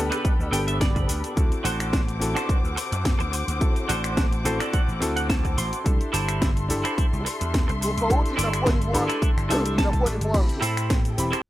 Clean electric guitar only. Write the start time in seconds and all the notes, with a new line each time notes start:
0.11 D4 G4 A4 B4
0.51 G5, muted clean electric guitar stroke
0.67 E5, muted clean electric guitar stroke
0.81 D5
0.95 muted clean electric guitar stroke
1.08 muted clean electric guitar stroke
1.64 D4 F#4 A4 C5
2.35 D4 F#4 A4 C5
2.76 muted clean electric guitar stroke
2.91 muted clean electric guitar stroke
3.19 muted clean electric guitar stroke
3.32 muted clean electric guitar stroke
3.89 D4 F#4 A4 C5
4.46 C5
4.59 D4 F#4 A4 D5
4.74 F#5
5.00 muted clean electric guitar stroke
5.16 F#5, muted clean electric guitar stroke
5.29 A5
5.44 muted clean electric guitar stroke
5.57 C6, muted clean electric guitar stroke
6.13 E4 G4 A4 C5
6.84 E4 G4 A4 C5
7.25 muted clean electric guitar stroke
7.40 muted clean electric guitar stroke
7.68 muted clean electric guitar stroke
7.81 muted clean electric guitar stroke
8.37 E4 G4 A4 D5
9.08 E4 G4 A4 B4
9.49 E5, muted clean electric guitar stroke
9.64 muted clean electric guitar stroke
9.78 A5
9.92 muted clean electric guitar stroke
10.05 muted clean electric guitar stroke
10.61 E4 G4 A4 C5
11.32 E4 G4 A4 C5